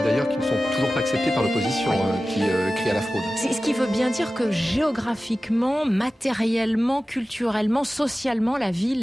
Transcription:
0.00 0.14 C4 medium
0.00 0.13 D4 medium
0.00 0.14 D5 loud
0.14 0.37 C4 medium
0.39 0.63 C4 medium
0.39 1.17 D#5 loud
0.64 0.88 C4 loud
0.90 1.14 C5 loud
1.15 1.29 C4 medium
1.15 1.40 F5 loud
1.40 1.64 A#3 loud
1.40 1.66 F5 loud
1.65 1.79 D4 medium
1.65 2.15 G5 loud
1.90 2.14 A3 medium
2.16 2.40 A3 medium
2.40 2.55 A4 medium
2.40 3.18 A5 loud
2.66 2.90 A3 medium
2.92 3.16 A#3 medium
3.16 3.41 A3 medium
3.16 3.42 A#5 loud
3.41 3.66 A3 medium
3.41 3.68 A#4 loud
3.67 3.91 A3 loud
3.67 4.42 C5 loud
3.92 4.16 A4 medium
4.17 4.32 A3 medium
4.43 4.66 C4 loud
4.43 4.68 D5 loud
4.67 4.82 F4 medium
4.67 5.17 C5 loud
4.93 5.17 A3 loud
5.18 5.42 A3 medium
5.18 6.90 C5 loud
5.43 5.58 A4 medium
5.69 5.93 A3 medium
5.94 6.18 C4 medium
6.19 6.43 A3 medium
6.44 6.68 A3 medium
6.70 6.94 A3 loud
6.95 7.19 A4 loud
7.20 7.34 A3 medium

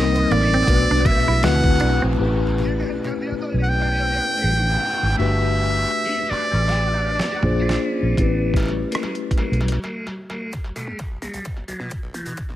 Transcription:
0.00 0.26 C2 medium
0.00 0.68 G3 medium
0.00 0.68 A#3 medium
0.00 0.68 C4 medium
0.00 0.68 D#4 medium
0.00 0.69 A#4 medium
0.00 0.33 D#5 medium
0.16 closed hi-hat medium
0.31 0.63 A1 medium
0.31 0.49 A#3 medium
0.31 1.07 D5 loud
0.31 closed hi-hat medium
0.54 0.66 C4 medium
0.54 closed hi-hat soft
0.67 0.87 B1 loud
0.67 1.41 A3 medium
0.67 1.43 B3 medium
0.67 1.43 D4 soft
0.67 1.43 F#4 medium
0.67 1.44 B4 medium
0.67 kick medium
0.67 closed hi-hat medium
0.90 1.06 C2 medium
0.90 1.03 D4 medium
1.05 1.25 B1 medium
1.05 1.45 E5 loud
1.05 muted clean electric guitar stroke soft
1.05 kick loud
1.05 closed hi-hat medium
1.28 1.41 B1 medium
1.28 1.40 E4 medium
1.43 1.63 D2 medium
1.43 2.16 A3 medium
1.43 2.17 C4 medium
1.43 2.18 E4 medium
1.43 2.18 F#4 medium
1.43 2.19 B4 medium
1.43 2.03 F#5 medium
1.43 muted clean electric guitar stroke soft
1.43 snare loud
1.43 closed hi-hat medium
1.64 1.78 D2 medium
1.64 kick medium
1.80 2.00 B1 medium
1.80 1.98 D4 medium
1.80 closed hi-hat medium
2.02 2.17 A#1 medium
2.02 2.15 C4 medium
2.17 2.84 A1 medium
2.17 5.13 A3 medium
2.17 2.25 C4 soft
2.17 5.14 E4 medium
2.17 5.15 G4 medium
2.21 5.17 C#4 medium
2.21 5.16 B4 medium
3.32 muted fingered electric bass stroke soft
3.54 4.19 B1 medium
3.63 3.70 F#5 medium
3.69 5.17 G5 medium
4.44 4.76 A1 medium
5.03 5.16 G#1 medium
5.17 5.84 G1 medium
5.17 7.38 A3 medium
5.17 7.39 D4 soft
5.17 7.39 F#4 soft
5.17 7.40 G4 soft
5.17 6.31 E5 medium
5.21 7.40 B4 medium
6.30 7.80 D5 medium
6.30 muted fingered electric bass stroke soft
6.53 7.18 A1 medium
6.69 snare soft
7.19 snare medium
7.43 7.76 A#1 medium
7.43 8.18 A#3 medium
7.43 8.18 D4 medium
7.43 8.18 F4 medium
7.43 8.19 G#4 medium
7.43 8.19 C5 medium
7.43 mid tom medium
7.69 snare medium
8.02 8.16 A#1 medium
8.16 8.83 A1 medium
8.16 9.80 A3 medium
8.16 9.80 C#4 medium
8.16 9.80 E4 medium
8.16 9.80 G4 medium
8.16 kick medium
8.16 closed hi-hat medium
8.21 9.80 B4 medium
8.54 kick medium
8.54 closed hi-hat medium
8.92 cross-stick medium
8.92 closed hi-hat medium
9.15 closed hi-hat soft
9.31 muted fingered electric bass stroke soft
9.31 kick medium
9.31 closed hi-hat soft
9.52 9.80 B1 medium
9.52 closed hi-hat soft
9.68 closed hi-hat medium

